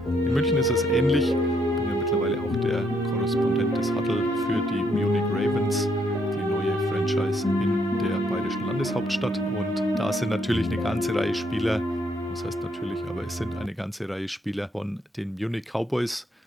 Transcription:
X:1
M:6/8
L:1/16
Q:3/8=48
K:Fm
V:1 name="Viola section"
B6 A6 | G6 F6 | A6 G6 | F6 E6 |
F12 |]
V:2 name="Harp"
[A,Fc]12- | [A,Fc]12 | z12 | z12 |
z12 |]
V:3 name="Felt piano"
F,,2 A,2 F2 c2 F2 A,2 | B,,2 B,2 D2 c2 D2 B,2 | A,,2 C2 E2 e2 E2 C2 | G,,2 B,2 E2 e2 E2 B,2 |
[F,,F,A,Fcf]12 |]
V:4 name="Cello section" clef=bass
F,,12 | B,,12 | A,,12 | G,,8- G,,3 z |
F,,12 |]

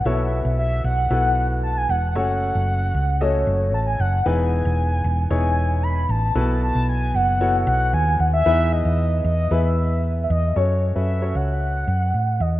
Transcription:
X:1
M:4/4
L:1/16
Q:1/4=114
K:E
V:1 name="Soft synth lead"
e4 e2 f6 a g f2 | f8 c4 a g f2 | g8 g4 b2 a2- | a2 a2 g2 f4 f2 g2 f e- |
e2 d4 d2 e4- e3/2 e/2 d2 | c3 e3 f8 d2 |]
V:2 name="Grand piano"
[B,EFAc]8 [B,EFAB]8 | [A,CFAc]8 [A,CFAd]8 | [B,DEGB]8 [B,DEGc]8 | [B,EFAB]8 [B,EFAc]8 |
[B,DEGB]8 [B,EGB]8 | [CFAc]3 [CFAB]2 [CFAc]8 z3 |]
V:3 name="Grand piano" clef=bass
B,,6 z8 z2 | z16 | E,6 z8 z2 | B,,6 z8 z2 |
E,6 z8 z2 | z16 |]
V:4 name="Fingered electric bass" clef=bass
B,,,3 B,,,3 B,,,2 B,,,6 E,,,2 | F,,,3 F,,,3 C,,4 F,,,2 A,,,2 F,,,2 | E,,,3 E,,,3 E,,,2 E,,,6 A,,,2 | B,,,3 B,,,3 F,,,4 B,,,2 D,,2 D,,2 |
E,,3 E,,3 E,,2 E,,6 E,,2 | F,,3 F,,3 C,,4 F,,2 A,,2 E,,2 |]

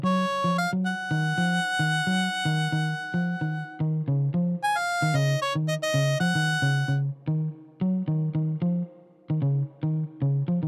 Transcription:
X:1
M:4/4
L:1/16
Q:"Swing 16ths" 1/4=112
K:C#mix
V:1 name="Harmonica"
c4 e2 f8- f2- | f12 z4 | z2 g e3 d2 c2 d d3 f2- | f4 z12 |
z16 |]
V:2 name="Clean electric guitar" clef=bass
F,2 z E,2 F,2 z D,2 E,2 z D,2 F,- | F, z D,2 D,2 z E,2 D,2 z D,2 C,2 | E,2 z3 D, C,2 z D,2 z C,2 E, D,- | D, C,2 C,2 z D,2 z2 F,2 D,2 D,2 |
E,2 z3 D, C,2 z D,2 z C,2 E, D, |]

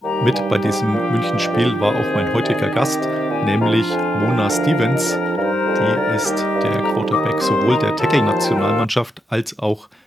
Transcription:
X:1
M:6/8
L:1/16
Q:3/8=68
K:Eb
V:1 name="Flute"
b2 a2 g2 f3 e d2 | c4 d2 e4 a2 | b2 a2 g2 f3 e d2 | c4 d2 e4 b2 |
[K:Cdor] d'2 c'2 b2 a3 g f2 |]
V:2 name="Oboe"
G12 | A6 G6 | F6 B6 | B6 G6 |
[K:Cdor] e2 c2 e2 A2 c2 A2 |]
V:3 name="Clarinet"
E6 D6 | C6 C6 | D12 | E6 E6 |
[K:Cdor] E2 C2 E2 F2 E2 F2 |]
V:4 name="French horn" clef=bass
G,6 F,6 | E,12 | F,6 F,6 | G,6 G,6 |
[K:Cdor] E,2 G,2 E,2 E,2 F,2 E,2 |]
V:5 name="Bassoon" clef=bass
E,,2 G,,2 A,,2 B,,2 G,,2 F,,2 | E,,2 A,,2 C,2 E,2 C,2 B,,2 | A,,2 F,,2 E,,2 D,,2 E,,2 F,,2 | G,,2 F,,2 D,,2 E,,2 G,,2 F,,2 |
[K:Cdor] E,,6 E,,6 |]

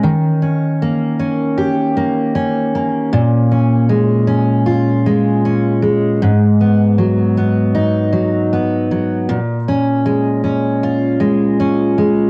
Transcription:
X:1
M:4/4
L:1/8
Q:"Swing 16ths" 1/4=78
K:A#phr
V:1 name="Steel-string acoustic guitar"
D, C A, C =G A, C A, | A,, C G, C E G, C G, | G,, B, F, B, D F, B, F, | A,, C G, C E G, C G, |]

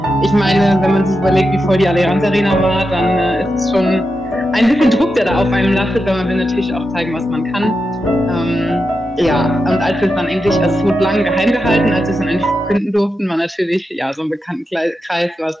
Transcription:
X:1
M:6/8
L:1/16
Q:3/8=49
K:A
V:1 name="Grand piano"
a2 f2 g2 f6 | c2 f4 e2 d2 c2 | B8- B2 a2 | e3 f e2 d2 e2 d2 |
c2 ^d2 c2 B4 b2 |]
V:2 name="Grand piano"
C,,2 E,2 [EA]2 C,,2 F,2 [DA]2 | A,,,2 A,2 B,2 E2 B,2 A,2 | B,,,2 F,2 B,2 D2 B,2 F,2 | [A,,,A,B,CA]6 [A,,,E,B,CF]6 |
[A,,,E,C^DF]6 [A,,,E,CDF]6 |]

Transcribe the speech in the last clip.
ich meine, wenn man sich überlegt, wie voll die Allianz Arena war, dann äh, ist es schon ein bisschen Druck, der da auf einem lastet, weil man will natürlich auch zeigen, was man kann. Ähm, ja, und als wir es dann endlich, also es wurde lange geheim gehalten, als wir es dann endlich verkünden durften, war natürlich, ja, so im bekannten Kreis war es